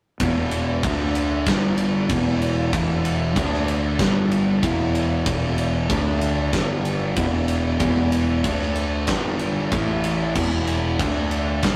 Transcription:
0.20 E1 E2 B2 E3, kick, ride
0.51 ride
0.83 D2 D3 A3 D4, kick, ride
1.15 ride
1.46 G1 G2 D3 G3, kick, snare, ride
1.78 ride
2.09 E1 E2 B2 E3, kick, ride
2.42 ride
2.73 E1 E2 B2 E3, kick, ride
3.05 ride
3.36 D2 D3 A3 D4, kick, ride
3.54 snare
3.68 ride
3.99 G1 G2 D3 G3, kick, snare, ride
4.32 ride
4.62 E1 E2 B2 E3, kick, ride
4.95 ride
5.26 E1 E2 B2 E3, kick, ride
5.58 ride
5.89 D2 D3 A3 D4, kick, ride
6.21 ride
6.52 G1 G2 D3 G3, kick, snare, ride
6.85 ride
7.16 E1 E2 B2 E3, kick, ride
7.48 ride
7.80 E1 E2 B2 E3, kick, ride
8.12 ride
8.44 D2 D3 A3 D4, kick, ride
8.62 snare
8.76 ride
9.07 G1 G2 D3 G3, kick, snare, ride
9.39 ride
9.72 A1 A2 E3 A3, kick, ride
10.04 ride
10.35 E1 E2 B2 E3, kick, crash
10.67 ride
10.99 D2 D3 A3 D4, kick, ride
11.31 ride
11.63 G1 G2 D3 G3, kick, snare, ride

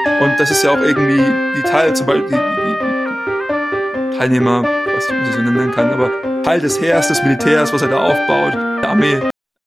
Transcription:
0.05 D4 G#5
0.51 G4 G5
0.73 C4 F5
0.96 G4 D5
1.18 C4 C5
1.64 F4
1.87 C4
2.09 G4
2.33 D4 D#5
2.57 G4
2.80 C4 D5
3.06 A#4
3.27 G4
3.41 C5
3.49 D4 D5
3.72 G4
3.94 C4
4.40 G4
4.63 D4 D5
4.86 G4 D5
5.09 C4 C5
5.34 G4
5.55 G4
5.67 G#4
5.78 D4 A#4
6.01 G4
6.23 C4
6.69 G4
6.92 D4 G5
7.15 F4
7.39 A#3 F5
7.64 D5
7.85 G4
7.99 F5
8.08 D4 G5
8.30 F4
8.53 A#3 F5
8.78 D5
8.98 G4
9.12 D#5
9.21 C4 D#5

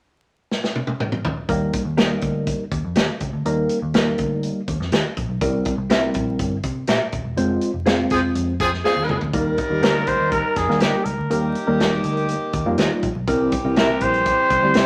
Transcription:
0.51 snare
0.64 snare
0.75 high tom
0.87 high tom
1.00 mid tom
1.12 mid tom
1.25 floor tom
1.49 D#2 G3 A#3 D#4 A#4, kick, closed hi-hat
1.73 kick, closed hi-hat
1.85 D#2
1.97 G3 A#3 D#4 G4 A#4 D#5, snare, closed hi-hat
2.21 D2, kick, closed hi-hat
2.47 kick, closed hi-hat
2.72 D#2, kick, closed hi-hat
2.84 F2
2.95 D#2 G4 A#4 D#5, snare, closed hi-hat
3.20 C#2, kick, closed hi-hat
3.33 D2
3.45 D#2 G3 A#3 D#4 A#4, closed hi-hat
3.69 closed hi-hat
3.82 D#2
3.94 G3 A#3 D#4 G4 A#4 D#5, snare, closed hi-hat
4.18 D2, kick, closed hi-hat
4.43 closed hi-hat
4.68 D#2, kick, closed hi-hat
4.80 F2, snare
4.92 D#2 G4 A#4 D#5, snare, closed hi-hat
5.17 A#1, kick, closed hi-hat
5.29 B1
5.41 C2 G3 C4 E4 A#4, kick, closed hi-hat
5.65 kick, closed hi-hat
5.78 C2
5.90 G3 C4 E4 G4 A#4 E5, snare, closed hi-hat
6.14 A#1, kick, closed hi-hat
6.39 G1, kick, closed hi-hat
6.63 C3, kick, closed hi-hat
6.87 A#2 G4 A#4 E5, snare, closed hi-hat
7.12 D#1, kick, closed hi-hat
7.25 E1
7.36 F1 G#3 C4 F4 C5, closed hi-hat
7.61 closed hi-hat
7.74 F1
7.86 G#3 C4 F4 G#4 C5 F5, snare, closed hi-hat
8.10 F1 F3 C4 G#4, kick, closed hi-hat
8.35 F2, closed hi-hat
8.60 F2 F3 C4 G#4, kick, closed hi-hat
8.73 snare
8.84 F3 C4 G#4 C5 F5, snare
8.96 D#2
9.08 C#2, mid tom
9.21 D2, floor tom
9.33 D#2 G3 A#3 D#4 A#4, kick, closed hi-hat
9.58 kick, closed hi-hat
9.70 D#2 G3 A#3 D#4 G4
9.83 D2 G4 A#4 D#5, snare, closed hi-hat
10.07 C5, kick, closed hi-hat
10.19 D#2
10.31 A#4, kick, closed hi-hat
10.56 F2 G#4, kick, snare, closed hi-hat
10.69 D#2 G3 A#3 D#4 A#4, snare
10.80 D2 G4 A#4 D#5, snare, closed hi-hat
11.05 C#2 A#4, closed hi-hat
11.18 D2
11.30 D#2 G3 A#3 D#4 G4 A#4, closed hi-hat
11.55 closed hi-hat
11.67 D#2 G3 A#3 D#4 A#4
11.80 G4 A#4 D#5, snare, closed hi-hat
12.04 D2, closed hi-hat
12.17 closed hi-hat
12.29 closed hi-hat
12.53 D#2, kick, closed hi-hat
12.66 F2 G3 A#3 D#4 F4
12.78 D#2 G4 A#4 D#5, snare, closed hi-hat
13.03 A#1, kick, closed hi-hat
13.15 B1
13.28 E3 G3 C4 E4 G4 A#4, kick, closed hi-hat
13.52 kick, closed hi-hat
13.64 C2 G3 C4 E4 A#4
13.76 G4 A#4 E5, snare, closed hi-hat
14.01 A#1 C5, kick, closed hi-hat
14.14 closed hi-hat
14.26 kick, closed hi-hat
14.50 C2, kick, closed hi-hat
14.62 D2 G3 C4 E4 G4
14.74 C2 G4 A#4 E5, snare, closed hi-hat

